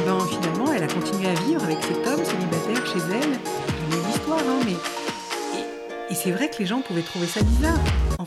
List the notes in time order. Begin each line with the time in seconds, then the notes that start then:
Already playing: D#3 F#3 A#3 D#4 F#4 A#4 A#5, riser
0.08 closed hi-hat
0.20 C#6, open hi-hat
0.31 A#3 D#4 F#4 G#4 C#5 G#5, closed hi-hat
0.43 clap, closed hi-hat
0.55 closed hi-hat
0.65 A#3 D#4 F#4 A#4 C#5 C#6, open hi-hat
0.78 closed hi-hat
0.90 clap, closed hi-hat
1.01 D#4 F#4 C#5 C#6, closed hi-hat
1.13 open hi-hat
1.24 D#4 F#4 A#4 A#5, closed hi-hat
1.36 A#5, clap, closed hi-hat
1.48 closed hi-hat
1.59 D#4 F#4 G#4 G#5, open hi-hat
1.71 G#5, closed hi-hat
1.82 A#3 D#4 F#4 G#4 A#4 A#5, clap, closed hi-hat
1.94 closed hi-hat
2.06 C#6, open hi-hat
2.17 A#3 D#4 F#4 G#4 C#5 G#5, closed hi-hat
2.29 clap, closed hi-hat
2.41 closed hi-hat
2.51 A#3 D#4 F#4 A#4 C#5 C#6, open hi-hat
2.64 closed hi-hat
2.76 F#6, clap, closed hi-hat
2.87 D#4 F#4 C#5 C#6, closed hi-hat
2.99 open hi-hat
3.10 D#4 F#4 A#4 A#5, closed hi-hat
3.22 clap, closed hi-hat
3.34 closed hi-hat
3.45 D#4 F#4 G#4 G#5, open hi-hat
3.57 closed hi-hat
3.68 D3 F3 A#3 D4 F4 A#4 A#5, kick, clap, closed hi-hat
3.80 closed hi-hat
3.92 D6, clap, open hi-hat
4.03 A#3 D4 F4 G#4 D5 G#5, closed hi-hat
4.15 kick, clap, closed hi-hat
4.27 closed hi-hat
4.37 A#3 D4 F4 A#4 D5 D6, clap, open hi-hat
4.50 closed hi-hat
4.62 kick, clap, closed hi-hat
4.73 D4 F4 D5 D6, closed hi-hat
4.85 clap, open hi-hat
4.96 D4 F4 A#4 A#5, closed hi-hat
5.08 A#5, kick, clap, closed hi-hat
5.20 closed hi-hat
5.31 D4 F4 G#4 G#5, clap, open hi-hat
5.43 closed hi-hat
5.54 A#3 D4 F4 A#4
5.89 A#3 D4 F4 D5
6.23 A#3 D4 F4 A#4
6.48 reverse cymbal
7.41 D#2 D#3 F#3 A#3 D#4 F#4 A#4 A#5, kick, closed hi-hat, crash, impact
7.52 closed hi-hat
7.64 open hi-hat
7.76 D#2 D#4 F#4 G#4 G#5, closed hi-hat
7.87 kick, clap, closed hi-hat
7.99 closed hi-hat
8.10 D#2 D#4 F#4 C#5 C#6, open hi-hat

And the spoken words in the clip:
ben finalement, elle a continué à vivre avec cet homme célibataire chez elle. Il n'y a jamais eu d'histoire, hein, mais. Et, et c'est vrai que les gens pouvaient trouver ça bizarre, en